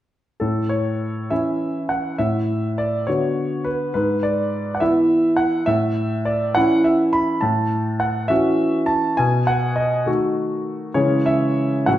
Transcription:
grand piano
0.40 A2 A4
0.69 C#5
1.30 E3 C#4 E4 E5
1.89 F#5
2.18 A2 E5
2.78 D5
3.07 D3 B3 F#4 C#5
3.64 B4
3.94 G#2 B4
4.23 D5
4.75 F#5
4.80 E3 B3 E4 E5
5.37 F#5
5.66 A2 E5
6.25 D5
6.55 E3 C#4 E4 F#5
6.84 E5
7.13 B5
7.41 A2 A5
8.00 F#5
8.28 E3 C#4 F#4 E5
8.86 A5
9.17 B2 G#5
9.47 F#5
9.76 D#5
10.06 D#3 A3 F#4
10.94 C#3 E3 G#3 C#4 C#5
11.26 E5
11.86 A2 E3 F#3 C#4 F#5

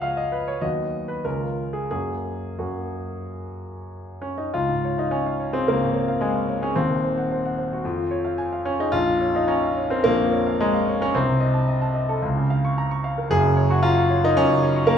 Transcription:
grand piano
Already playing: C#2 F3 G#3 G#4 D#5 F5 F#5
0.02 F5
0.17 D#5
0.32 B4
0.48 C#5
0.61 D#2 F#3 B3 F#4 D#5
1.08 B4
1.25 C#2 G#3 C#4 F4 A#4
1.73 G#4
1.91 F#2 A#3 C#4 F#4 G#4
2.59 F#2 A#3 C#4 F#4
4.22 C#4
4.38 D#4
4.54 C#2 F4
4.69 G#2
4.84 C#5
4.98 D#4 F5
5.11 C#4 G#5
5.26 F5
5.40 C#5
5.53 C4 G#4
5.68 C#2 A#3
5.80 G#2
5.93 C#5
6.08 F5
6.21 G#3 G#5
6.35 F5
6.49 C#5
6.62 C#4 G#4
6.75 D#1 D#2 C4
6.90 D#3
7.04 C5
7.18 F#5
7.32 C5
7.45 F#5
7.58 C5
7.73 F#4
7.85 F2
7.97 F3
8.11 C#5
8.25 F5
8.38 G#5
8.53 F5
8.65 C#4 C#5
8.80 D#4 G#4
8.92 A#1 F4
9.07 F2
9.21 C#5
9.35 D#4 F5
9.48 C#4 A#5
9.63 F5
9.77 C#5
9.90 C4 A#4
10.04 A#1 A#3
10.20 F2
10.33 C#5
10.47 F5
10.60 G#3 A#5
10.74 F5
10.89 C#5
11.01 C#4 A#4
11.15 C2 C4
11.28 C3
11.40 D#5
11.54 A5
11.68 D#5
11.81 A5
11.94 D#5
12.09 A4
12.22 C#2
12.37 C#3
12.50 F5
12.65 C#6
12.78 A#5
12.91 C#6
13.04 F5
13.18 A#4
13.30 F#1 F#2 G#4
13.44 C#3
13.57 C#5
13.70 F#4 C#6
13.83 F4 A#5
13.98 C#6
14.10 C#5
14.24 D#4 A#4
14.37 F#2 C#4
14.50 C#3
14.63 C#5
14.76 C#6
14.87 A#3 A#5

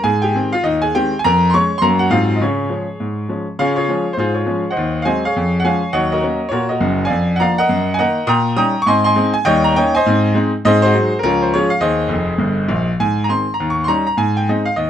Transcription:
grand piano
0.04 G#2 G#4 G#5
0.22 G4 G5
0.35 D#3 G#3 C4
0.52 F4 F5
0.63 D#2 D#4 D#5
0.82 G#4 G#5
0.94 D#3 G#3 C4 G4 G5
1.19 G#5
1.24 F2 A#4 A#5
1.50 C6
1.54 G#3 C#4 C#5 C#6
1.78 F#2 F#3 A#5 C6
1.82 A#3 C#4 A#4
1.99 F#4 F#5
2.10 G#2 F#3 G#3 C4 F4 F5
2.36 D#5
2.42 C#3 C#4 G#4 C#5
2.69 F3 G#3 C#4
3.00 G#2
3.29 F3 G#3 C#4
3.59 C#3 F4 G#4 C#5 F5
3.76 F4 G#4 C#5
3.89 F3 G#3 C#4
4.13 C5
4.17 G#2 F4 G#4 C5
4.34 F4 G#4 C#5
4.46 F3 G#3 C#4
4.71 C5 D#5 F#5
4.77 D#2
5.02 F#3 G#3 C4 F5 G#5
5.06 C5 D#5
5.25 G#4 C#5 F5
5.36 F2
5.60 F#5
5.64 F3 G#3 C#4 C#5 F5 G#5
5.93 D#2 F#3 C#5 D#5 F#5
6.12 F#4 A#4 D#5
6.24 F#3 A#3 C#4
6.52 A#2 F#4 A#4 C#5
6.69 F#4 A#4 D#5
6.80 F#1 F#2
7.05 D5 F5 G#5
7.10 F2
7.36 F3 F#5 A#5
7.40 A#3 D4 D5 F5
7.58 A#4 D#5 F#5
7.69 F#2
7.94 G#5
7.98 D#3 A#3 D#4 A#4 D#5 F#5
8.27 A#2 G5 A#5 D#6
8.56 G3 C#4 D#4 G5 A#5 D#6
8.82 C#6
8.86 G#2 C4 D#5 G#5 C6
9.04 D#5 G#5 C6
9.16 G#3 C4 D#4
9.34 G#5
9.45 D#2 G3 C#5 D#5 G5
9.64 A#5
9.76 A#3 C#4 D#4 C#5 D#5 G5
9.95 C5 D#5 G#5
10.06 G#2 C4
10.35 G#3 C4 D#4
10.65 G#2 C4 G#4 C5 D#5
10.82 F#4 G#4 C5
10.94 F#3 G#3 D#4
11.19 A#4
11.23 C#2 F3 C#4 F4 A#4
11.42 C5
11.54 F3 G#3 C#4 F4 G#4 C#5
11.70 F5
11.81 D#2 G#4 C5 D#5
12.08 F1 F2
12.38 G1 G2
12.68 A#1 A#2
13.00 G#2 G#5
13.24 A#5
13.29 D#3 G#3 C4 C6
13.54 A#5
13.60 D#2
13.70 C#6
13.84 G3 C#4 A#5 C6
13.88 D#4
14.07 A#5
14.17 G#2 G#5
14.37 G5
14.49 G#3 C4 D#4 D#5
14.65 F5
14.76 D#2 D#5

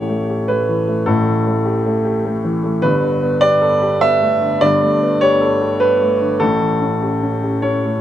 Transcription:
grand piano
Already playing: A1 A2 E3 A3 G4 C#5
0.09 A3
0.30 G4
0.48 A3 B4
0.69 E3
0.88 A3
1.06 A1 A2 A4
1.28 E3
1.47 A3
1.66 G4
1.86 A3
2.05 G4
2.25 A3
2.44 E3
2.64 A3
2.82 G1 G2 B4
3.03 D3
3.23 B3
3.41 G4 D5
3.62 A4
3.82 G4
4.01 B3 E5
4.21 A3
4.41 D3
4.61 G1 G2 D5
4.81 A3
5.02 B3
5.21 G4 C#5
5.41 A4
5.62 G4
5.80 B3 B4
6.01 A3
6.21 D3
6.40 A1 A2 A4
6.61 E3
6.81 C#4
7.02 G4
7.22 C#4
7.43 G4
7.62 C#4 C#5
7.84 A3

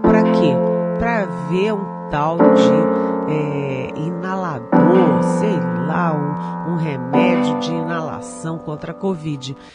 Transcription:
grand piano
0.04 F2 A3 C4 F4
2.39 F#2 A3 C4 D4
4.72 F2 G3 B3 D4
7.13 G2 G3 B3 D4

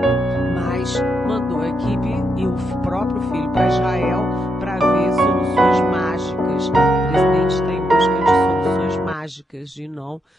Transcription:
grand piano
0.03 B1 C#5
0.35 F#2
0.66 B3
0.95 C#4 B4
1.25 B3
1.54 D4
1.83 B1
2.13 F#2
2.42 B3
2.71 C#4
3.01 B3
3.31 D4
3.55 B1 F#4 F#5
3.59 D5
4.02 F#3 B3 D4
4.81 F#3 B3 D4 D5 D6
5.18 F#2 C#5 C#6
5.57 F#3 B3 D4 B4 F#5 B5
6.38 F#3 B3 D4
6.73 C#2 A#4 F#5 A#5
7.14 F#3 E4 F#4 C#5 F#5
7.90 F#3 E4 F#4 A#4 A#5
8.21 B5
8.26 F#2 A#4 F#5 A#5
8.65 F#3 E4 F#4

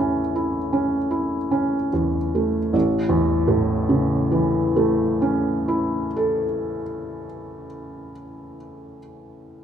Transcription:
felt piano
Already playing: A1 E2 A3 E4 A4 E5 A5
0.00 C#4
0.36 E4
0.73 C#4
1.11 E4
1.51 C#4
1.93 E2
2.35 A3
2.73 A1
3.09 E2
3.48 A2
3.89 C#3
4.32 E3
4.76 A3
5.22 C#4
5.68 E4
6.16 A4

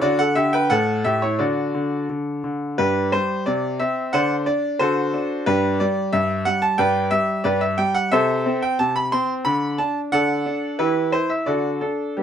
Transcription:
grand piano
0.01 D3 F#4 D5
0.19 A4 F#5
0.35 D3 G4 E5
0.53 B4 G5
0.70 A2 A4 F#5
1.04 A2 G4 E5
1.22 E4 C#5
1.39 D3 F#4 D5
1.74 D3
2.10 D3
2.44 D3
2.78 G2 D4 G4 B4
3.12 G3 C5
3.46 C3 D5
3.80 C4 E5
4.13 D3 C5 D5 F#5
4.46 D4 D5
4.79 D3 F#4 A4 C5
5.14 D4
5.46 G2 D4 G4 B4
5.80 G3 D5
6.13 G2 E5
6.45 G3 F#5
6.62 A5
6.78 G2 B4 D5 G5
7.11 G3 E5
7.44 G2 G4 B4 D5
7.61 E5
7.78 G3 G5
7.95 F#5
8.12 C3 A4 C5 E5
8.46 C4
8.62 G5
8.79 C3 A5
8.96 B5
9.12 C4 C6
9.45 D3 B5
9.78 D4 A5
10.12 D3 A4 D5 F#5
10.46 D4
10.79 E3 E4 G4 B4
11.12 E4 C5
11.30 E5
11.46 D3 F#4 A4 D5
11.81 D4 A4
12.17 G3 B3 D4 G4

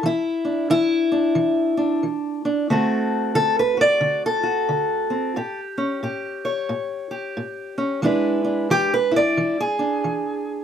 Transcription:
steel-string acoustic guitar
0.03 E3 E4
0.45 D4
0.70 E3 E4
1.12 D4
1.35 E3
1.77 D4
2.03 E3
2.45 D4
2.70 D3 A3 C4 F#4 A4
3.35 D3 A4
3.59 B4
3.77 F#4 D5
4.01 D3
4.26 A4
4.43 F#4
4.69 D3
5.10 C4
5.36 A2 G4
5.78 C#4
6.03 A2 G4
6.45 C#5
6.69 A2
7.11 G4
7.37 A2
7.78 C#4
8.02 E3 G#3 D4 E4 B4
8.45 D4
8.70 E3 G4
8.94 B4
9.11 E4
9.16 D5
9.37 E3
9.61 G#4
9.79 D4
10.04 E3

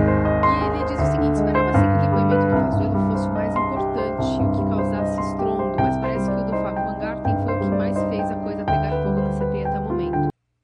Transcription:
grand piano
Already playing: G#1 D#2 G#3
0.08 C5
0.25 D#5
0.43 C6
0.61 G#4
0.80 C5
0.98 D2
1.18 D3
1.37 G#3
1.55 C5
1.74 G2
1.93 D3
2.12 G3
2.31 B4
2.52 C2
2.72 G2
2.94 G3
3.15 C5
3.36 D#5
3.56 C6
3.77 G4
3.98 C5
4.19 C2
4.39 G2
4.58 G3
4.78 C5
4.99 D#5
5.18 C6
5.39 G4
5.59 C5
5.78 C2 G5
6.04 C5
6.15 G3
6.28 D5
6.52 D#4 C5
6.76 G5
7.01 D#4
7.25 G2 G5
7.48 C5
7.60 G3
7.72 D5
7.96 D#4 C5
8.19 G5
8.43 D#4
8.68 D2 G5
8.91 B4
9.04 G3
9.17 C5
9.41 B4
9.65 G5
9.90 F4
10.13 D3 G5

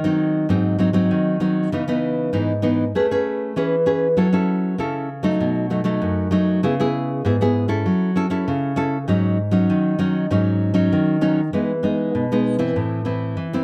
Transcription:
nylon-string guitar
Already playing: D#3
0.04 F#3 C4 D#4
0.49 G#2 F#3 C4 D#4
0.79 F#3 C4 D#4
0.93 F#3 C4 D#4
1.11 D#3
1.40 F#3 C4 D#4
1.72 C#3 E3 B3 D#4
1.88 E3 B3 D#4
2.33 G#2 E3 B3 D#4
2.62 E3 B3 D#4
2.95 A3 C#4 G#4 B4
3.11 C#4 G#4 B4
3.56 E3 C#4 G#4 B4
3.86 C#4 G#4 B4
4.17 F#3 C#4 E4 A4
4.33 C#4 E4 A4
4.78 C#3 C#4 E4 A4
5.23 F#3 A3 D#4
5.40 B2
5.70 F#3 A3 D#4
5.84 F#3 A3 D#4
6.02 F#2
6.31 F#3 A3 D#4
6.63 C#3 B3 E4 G#4
6.80 B3 E4 G#4
7.25 G#2 B3 E4 G#4
7.41 B3 E4 G#4
7.68 C#4 E4 A4
7.86 F#3
8.16 C#4 E4 A4
8.30 C#4 E4 A4
8.48 C#3
8.76 C#4 E4 A4
9.08 G#2 F#3 C#4 D#4
9.51 F#3 C#4 D#4
9.70 D#3
9.99 F#3 C#4 D#4
10.30 G#2 F#3 C#4 D#4
10.74 F#3 C#4 D#4
10.92 D#3
11.21 F#3 C#4 D#4
11.53 E3 G#3 B3 D#4
11.83 G#3 B3 D#4
12.15 B2
12.32 G#3 B3 D#4
12.59 E3 C4 E4
12.76 A2
13.05 E3 C4 E4
13.37 E3
13.53 E3 C4 E4

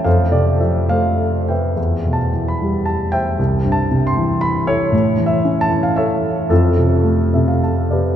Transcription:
grand piano
0.04 F2 A4 C5 F5
0.31 C3 D5
0.60 F3 E5
0.89 A3 A4 C5 F5
1.49 B4 E5 G5
1.76 E2
2.05 B2
2.13 A5
2.33 E3
2.48 B5
2.62 G3
2.86 A5
3.12 C5 E5 G5
3.39 C2
3.65 G2
3.72 A5
3.91 C3
4.07 C6
4.17 E3
4.41 B5
4.67 E4 A4 C#5
4.92 A2
5.17 E3
5.26 E5
5.45 C#4
5.61 A5
5.69 E3
5.83 F5
5.96 A4 C#5 E5
6.49 F2 C4 F4 A4
6.77 C3
7.04 A3
7.34 C3 E5
7.48 F5
7.63 A5
7.91 G4 B4 D5

